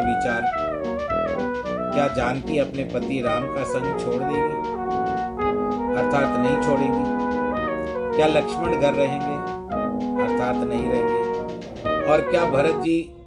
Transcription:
0.00 0.31 F#1 medium
0.00 0.27 F#5 loud
0.00 kick loud
0.25 0.39 F#3 medium
0.25 0.40 A#3 medium
0.25 0.41 G5 medium
0.25 snare soft
0.42 0.48 F#5 loud
0.42 snare soft
0.52 0.85 D#2 medium
0.52 0.70 E5 loud
0.56 snare soft
0.68 0.80 D5 medium
0.79 0.93 F#3 medium
0.79 0.99 C#5 medium
0.83 0.95 A#3 medium
0.83 snare soft
0.97 1.08 D5 medium
0.97 snare soft
1.08 1.39 E1 loud
1.08 1.27 E5 loud
1.08 kick medium
1.26 1.36 C#5 loud
1.26 snare soft
1.33 1.45 G3 medium
1.33 1.62 B4 medium
1.38 1.49 B3 medium
1.38 snare soft
1.53 snare soft
1.64 1.94 B1 medium
1.64 1.79 D5 medium
1.64 snare soft
1.78 2.32 E5 medium
1.89 2.00 G3 medium
1.89 2.02 B3 medium
1.89 snare soft
2.07 snare soft
2.17 2.32 F#1 loud
2.17 kick medium
2.34 snare soft
2.41 2.69 F#1 medium
2.41 2.53 F#3 medium
2.41 2.56 A#3 medium
2.46 snare soft
2.60 snare soft
2.72 2.96 A#1 medium
2.72 snare soft
2.88 snare soft
2.97 3.23 C#2 medium
2.97 3.08 F#3 medium
2.97 3.10 A#3 medium
2.97 snare soft
3.23 3.55 D#2 loud
3.23 5.42 F#3 medium
3.23 3.38 D#5 medium
3.27 5.40 A#3 medium
3.27 3.40 D#5 loud
3.27 kick medium
3.39 3.69 C#5 medium
3.39 3.71 C#5 medium
3.55 snare soft
3.68 3.80 B4 medium
3.80 4.09 A#1 medium
3.80 3.96 A#4 medium
3.80 3.95 A#4 medium
3.80 snare soft
3.93 4.18 G#4 medium
3.93 4.22 G#4 medium
3.98 snare soft
4.10 snare soft
4.19 4.31 F#4 medium
4.23 4.33 F#4 medium
4.32 4.63 D#2 loud
4.32 4.46 A#4 loud
4.32 4.48 A#4 medium
4.32 kick medium
4.48 4.77 A#4 medium
4.48 4.76 A#4 medium
4.63 snare soft
4.74 4.84 F#4 medium
4.74 4.85 F#4 medium
4.84 5.16 A1 medium
4.84 5.25 F#4 medium
4.90 snare soft
5.05 snare soft
5.16 snare soft
5.37 7.58 G#3 medium
5.37 7.57 B3 medium
5.37 5.51 G#4 loud
5.37 5.53 G#4 medium
5.41 5.71 G#1 loud
5.41 kick medium
5.52 5.77 G#4 medium
5.52 5.78 G#4 medium
5.70 snare soft
5.77 5.89 A#4 medium
5.77 5.91 A#4 medium
5.88 6.17 B4 loud
5.88 6.19 B4 medium
5.94 6.24 D#2 loud
5.94 snare soft
6.12 6.43 D#5 medium
6.12 snare soft
6.17 6.45 D#5 medium
6.23 snare soft
6.44 6.55 B4 loud
6.44 6.56 B4 medium
6.49 6.78 G#1 loud
6.49 kick medium
6.54 6.59 A#4 medium
6.54 6.63 A#4 medium
6.54 6.73 B4 loud
6.61 6.75 B4 medium
6.61 snare soft
6.72 6.98 A#4 medium
6.72 7.00 A#4 medium
6.72 snare soft
6.92 snare soft
6.97 7.53 B4 medium
6.97 7.56 B4 medium
7.02 7.26 C#2 medium
7.02 snare soft
7.18 snare soft
7.29 7.53 D#2 medium
7.29 snare soft
7.52 9.55 A#3 medium
7.52 7.69 D#5 loud
7.52 7.70 D#5 medium
7.56 7.87 D#2 loud
7.56 9.72 F#3 medium
7.56 kick medium
7.68 7.96 C#5 medium
7.68 7.98 C#5 medium
7.85 snare soft
7.95 8.11 B4 medium
7.95 8.10 B4 medium
8.09 8.40 A#1 medium
8.09 8.26 A#4 medium
8.09 8.25 A#4 medium
8.09 snare soft
8.24 8.54 G#4 medium
8.24 8.50 G#4 medium
8.24 snare soft
8.39 snare soft
8.49 8.62 F#4 medium
8.49 8.64 F#4 medium
8.63 8.94 D#2 loud
8.63 8.77 A#4 medium
8.63 8.79 A#4 loud
8.63 kick medium
8.78 9.07 A#4 medium
8.78 9.08 A#4 medium
8.93 snare soft
9.05 9.17 F#4 medium
9.05 9.18 F#4 medium
9.18 9.48 A#1 medium
9.18 9.56 F#4 medium
9.18 9.57 F#4 medium
9.18 snare soft
9.46 snare soft
9.69 10.00 G#1 loud
9.69 10.79 G#3 medium
9.69 10.79 B3 medium
9.69 9.86 D#5 medium
9.69 9.86 D#5 loud
9.69 9.73 F5 medium
9.69 9.72 F5 medium
9.69 kick medium
9.99 snare soft
10.15 10.25 B4 medium
10.15 10.26 B4 loud
10.25 10.54 C#2 medium
10.25 10.44 A#4 medium
10.25 10.44 A#4 loud
10.25 snare soft
10.42 10.49 G#4 medium
10.42 10.53 G#4 medium
10.42 snare soft
10.50 10.78 G#4 medium
10.50 10.81 G#4 medium
10.50 snare soft
10.77 11.08 D#2 loud
10.77 11.63 F#3 medium
10.77 11.64 A#3 medium
10.77 11.57 A#4 medium
10.77 11.59 A#4 loud
10.77 kick medium
10.94 snare soft
11.07 snare soft
11.22 snare soft
11.31 11.60 A#1 medium
11.31 snare soft
11.48 snare soft
11.60 snare soft
11.75 snare soft
11.84 12.13 D#2 loud
11.84 12.86 F#3 medium
11.84 12.86 A#3 medium
11.84 12.02 D#5 loud
11.84 kick medium
12.01 12.29 C#5 loud
12.11 snare soft
12.27 12.41 B4 medium
12.38 12.67 A#1 loud
12.38 12.50 A#4 loud
12.38 snare soft
12.51 12.80 G#4 medium
12.66 snare soft
12.78 12.86 F#4 loud

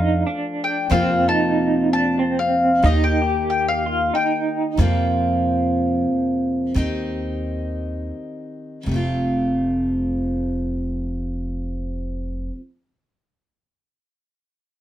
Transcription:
0.00 0.22 F2 loud
0.00 0.90 F3 medium
0.00 0.92 A3 medium
0.00 0.92 D4 medium
0.00 0.26 D#4 medium
0.00 0.93 F4 medium
0.00 0.64 F5 medium
0.27 0.90 D4 medium
0.64 0.91 G5 medium
0.90 2.84 F2 medium
0.90 1.26 F2 medium
0.90 2.84 C3 medium
0.90 2.82 F3 medium
0.90 2.84 A#3 medium
0.90 1.28 C4 medium
0.90 2.85 C4 medium
0.90 1.28 F5 medium
0.94 2.86 F4 medium
1.28 1.91 D#4 medium
1.28 1.89 A5 medium
1.93 2.19 D4 medium
1.93 2.39 A5 medium
2.19 2.83 C4 medium
2.39 2.86 F5 medium
2.82 4.09 D#2 medium
2.82 4.77 D#3 medium
2.82 4.78 A#3 medium
2.82 3.21 D#4 medium
2.82 4.79 D#4 medium
2.82 3.04 D#5 medium
2.87 4.79 G4 medium
3.04 3.49 G5 medium
3.22 3.85 G4 medium
3.50 3.68 G5 medium
3.68 4.15 F5 medium
3.86 4.13 F4 medium
4.14 4.77 D#4 medium
4.14 4.62 G5 medium
4.77 6.75 F2 medium
4.77 6.05 F2 medium
4.77 6.76 C3 medium
4.77 6.74 F3 medium
4.77 6.76 A#3 medium
4.77 6.76 C4 medium
4.82 6.77 F4 medium
6.74 8.10 D#2 medium
6.74 8.87 D#3 medium
6.74 8.87 C4 medium
6.74 8.88 D#4 medium
6.79 8.89 G4 medium
8.83 12.48 F1 medium
8.83 12.49 F2 medium
8.83 12.52 C3 medium
8.89 12.55 F3 medium
8.89 12.57 A3 medium
8.94 12.60 C4 medium
8.94 12.61 F4 medium

